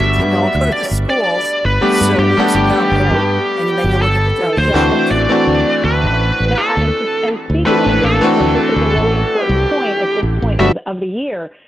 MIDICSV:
0, 0, Header, 1, 5, 480
1, 0, Start_track
1, 0, Tempo, 731707
1, 1191, Time_signature, 4, 2, 24, 8
1, 7041, End_track
2, 0, Start_track
2, 0, Title_t, "Lead electric guitar"
2, 0, Program_c, 0, 29
2, 0, Note_on_c, 0, 76, 110
2, 475, Note_on_c, 0, 74, 96
2, 483, Note_off_c, 0, 76, 0
2, 539, Note_off_c, 0, 74, 0
2, 718, Note_on_c, 0, 74, 98
2, 1083, Note_off_c, 0, 74, 0
2, 1086, Note_on_c, 0, 71, 91
2, 1410, Note_off_c, 0, 71, 0
2, 1437, Note_on_c, 0, 67, 89
2, 1668, Note_off_c, 0, 67, 0
2, 1676, Note_on_c, 0, 67, 89
2, 2634, Note_off_c, 0, 67, 0
2, 2637, Note_on_c, 0, 69, 84
2, 3004, Note_on_c, 0, 72, 93
2, 3013, Note_off_c, 0, 69, 0
2, 3352, Note_off_c, 0, 72, 0
2, 3355, Note_on_c, 0, 74, 99
2, 3833, Note_off_c, 0, 74, 0
2, 3836, Note_on_c, 0, 71, 96
2, 4315, Note_on_c, 0, 69, 81
2, 4328, Note_off_c, 0, 71, 0
2, 4767, Note_off_c, 0, 69, 0
2, 5029, Note_on_c, 0, 71, 106
2, 5277, Note_off_c, 0, 71, 0
2, 5277, Note_on_c, 0, 69, 110
2, 6189, Note_off_c, 0, 69, 0
2, 6189, Note_on_c, 0, 67, 110
2, 6688, Note_off_c, 0, 67, 0
2, 6952, Note_on_c, 0, 76, 110
2, 7041, Note_off_c, 0, 76, 0
2, 7041, End_track
3, 0, Start_track
3, 0, Title_t, "Electric grand piano"
3, 0, Program_c, 1, 2
3, 0, Control_c, 1, 64, 127
3, 0, Note_on_c, 1, 55, 78
3, 0, Note_on_c, 1, 57, 75
3, 0, Note_on_c, 1, 59, 69
3, 0, Note_on_c, 1, 62, 76
3, 0, Note_on_c, 1, 66, 86
3, 1157, Note_off_c, 1, 55, 0
3, 1160, Note_off_c, 1, 57, 0
3, 1163, Note_off_c, 1, 59, 0
3, 1165, Note_off_c, 1, 62, 0
3, 1167, Note_off_c, 1, 66, 0
3, 1187, Note_on_c, 1, 55, 75
3, 1189, Note_on_c, 1, 57, 71
3, 1192, Note_on_c, 1, 59, 73
3, 1193, Note_on_c, 1, 62, 75
3, 1196, Note_on_c, 1, 67, 86
3, 1526, Note_off_c, 1, 55, 0
3, 1528, Note_off_c, 1, 57, 0
3, 1529, Note_off_c, 1, 59, 0
3, 1530, Note_off_c, 1, 62, 0
3, 1531, Note_off_c, 1, 67, 0
3, 1554, Note_on_c, 1, 55, 85
3, 1558, Note_on_c, 1, 57, 80
3, 1565, Note_on_c, 1, 59, 82
3, 1568, Note_on_c, 1, 62, 84
3, 1573, Note_on_c, 1, 78, 98
3, 2855, Note_off_c, 1, 55, 0
3, 2857, Note_off_c, 1, 57, 0
3, 2861, Note_off_c, 1, 59, 0
3, 2862, Note_off_c, 1, 62, 0
3, 2865, Note_off_c, 1, 78, 0
3, 2881, Control_c, 1, 64, 0
3, 3005, Control_c, 1, 64, 127
3, 3109, Note_on_c, 1, 52, 83
3, 3112, Note_on_c, 1, 57, 76
3, 3116, Note_on_c, 1, 60, 77
3, 3118, Note_on_c, 1, 62, 73
3, 3118, Note_on_c, 1, 66, 93
3, 3448, Note_off_c, 1, 52, 0
3, 3449, Note_off_c, 1, 57, 0
3, 3451, Note_off_c, 1, 60, 0
3, 3452, Note_off_c, 1, 62, 0
3, 3452, Note_off_c, 1, 66, 0
3, 3470, Note_on_c, 1, 52, 80
3, 3474, Note_on_c, 1, 57, 76
3, 3478, Note_on_c, 1, 60, 72
3, 3486, Note_on_c, 1, 62, 74
3, 3489, Note_on_c, 1, 66, 89
3, 5000, Note_off_c, 1, 52, 0
3, 5001, Note_off_c, 1, 57, 0
3, 5004, Note_off_c, 1, 60, 0
3, 5008, Note_off_c, 1, 62, 0
3, 5009, Note_off_c, 1, 66, 0
3, 5025, Note_on_c, 1, 52, 81
3, 5026, Note_on_c, 1, 57, 75
3, 5030, Note_on_c, 1, 60, 72
3, 5033, Note_on_c, 1, 62, 74
3, 5035, Note_on_c, 1, 69, 90
3, 5366, Note_off_c, 1, 52, 0
3, 5366, Note_off_c, 1, 57, 0
3, 5368, Note_off_c, 1, 60, 0
3, 5370, Note_off_c, 1, 62, 0
3, 5371, Note_off_c, 1, 69, 0
3, 5385, Note_on_c, 1, 52, 89
3, 5390, Note_on_c, 1, 57, 86
3, 5395, Note_on_c, 1, 60, 84
3, 5399, Note_on_c, 1, 62, 83
3, 5404, Note_on_c, 1, 66, 98
3, 6917, Note_off_c, 1, 52, 0
3, 6920, Note_off_c, 1, 57, 0
3, 6922, Note_off_c, 1, 60, 0
3, 6924, Note_off_c, 1, 62, 0
3, 6927, Note_off_c, 1, 66, 0
3, 6946, Note_on_c, 1, 55, 80
3, 6948, Note_on_c, 1, 57, 76
3, 6950, Note_on_c, 1, 59, 74
3, 6953, Note_on_c, 1, 62, 75
3, 6955, Note_on_c, 1, 66, 92
3, 6961, Control_c, 1, 64, 0
3, 7041, Note_off_c, 1, 55, 0
3, 7041, Note_off_c, 1, 57, 0
3, 7041, Note_off_c, 1, 59, 0
3, 7041, Note_off_c, 1, 62, 0
3, 7041, Note_off_c, 1, 66, 0
3, 7041, End_track
4, 0, Start_track
4, 0, Title_t, "Fingered electric bass"
4, 0, Program_c, 2, 33
4, 0, Note_on_c, 2, 31, 93
4, 117, Note_on_c, 2, 43, 92
4, 127, Note_off_c, 2, 31, 0
4, 295, Note_off_c, 2, 43, 0
4, 358, Note_on_c, 2, 38, 80
4, 443, Note_off_c, 2, 38, 0
4, 598, Note_on_c, 2, 31, 88
4, 683, Note_off_c, 2, 31, 0
4, 1080, Note_on_c, 2, 31, 91
4, 1164, Note_off_c, 2, 31, 0
4, 1318, Note_on_c, 2, 43, 95
4, 1403, Note_off_c, 2, 43, 0
4, 1431, Note_on_c, 2, 43, 76
4, 1527, Note_off_c, 2, 43, 0
4, 1669, Note_on_c, 2, 31, 75
4, 1767, Note_off_c, 2, 31, 0
4, 1911, Note_on_c, 2, 31, 92
4, 2035, Note_on_c, 2, 43, 96
4, 2045, Note_off_c, 2, 31, 0
4, 2214, Note_off_c, 2, 43, 0
4, 2519, Note_on_c, 2, 31, 87
4, 2827, Note_off_c, 2, 31, 0
4, 2999, Note_on_c, 2, 38, 89
4, 3084, Note_off_c, 2, 38, 0
4, 3111, Note_on_c, 2, 38, 97
4, 3207, Note_off_c, 2, 38, 0
4, 3351, Note_on_c, 2, 33, 74
4, 3447, Note_off_c, 2, 33, 0
4, 3589, Note_on_c, 2, 38, 72
4, 3686, Note_off_c, 2, 38, 0
4, 3832, Note_on_c, 2, 38, 95
4, 3960, Note_on_c, 2, 33, 96
4, 3970, Note_off_c, 2, 38, 0
4, 4136, Note_off_c, 2, 33, 0
4, 4200, Note_on_c, 2, 33, 81
4, 4284, Note_off_c, 2, 33, 0
4, 4440, Note_on_c, 2, 38, 89
4, 4524, Note_off_c, 2, 38, 0
4, 4919, Note_on_c, 2, 38, 86
4, 5003, Note_off_c, 2, 38, 0
4, 5158, Note_on_c, 2, 33, 98
4, 5243, Note_off_c, 2, 33, 0
4, 5272, Note_on_c, 2, 33, 80
4, 5368, Note_off_c, 2, 33, 0
4, 5511, Note_on_c, 2, 38, 77
4, 5608, Note_off_c, 2, 38, 0
4, 5748, Note_on_c, 2, 38, 93
4, 5876, Note_on_c, 2, 33, 90
4, 5886, Note_off_c, 2, 38, 0
4, 6054, Note_off_c, 2, 33, 0
4, 6227, Note_on_c, 2, 36, 94
4, 6325, Note_off_c, 2, 36, 0
4, 6709, Note_on_c, 2, 33, 81
4, 6807, Note_off_c, 2, 33, 0
4, 6838, Note_on_c, 2, 33, 88
4, 6923, Note_off_c, 2, 33, 0
4, 6950, Note_on_c, 2, 31, 93
4, 7041, Note_off_c, 2, 31, 0
4, 7041, End_track
5, 0, Start_track
5, 0, Title_t, "Muted fingered electric bass strokes"
5, 1191, Note_on_c, 9, 29, 41
5, 1257, Note_off_c, 9, 29, 0
5, 1556, Note_on_c, 9, 29, 40
5, 1622, Note_off_c, 9, 29, 0
5, 7041, End_track
0, 0, End_of_file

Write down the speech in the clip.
It didn't all go to the schools. So where's it going? Right. And then you look at the donations. Right. Well, now, and, to, and speaking of donations, this is a really important point at this point in, of the year.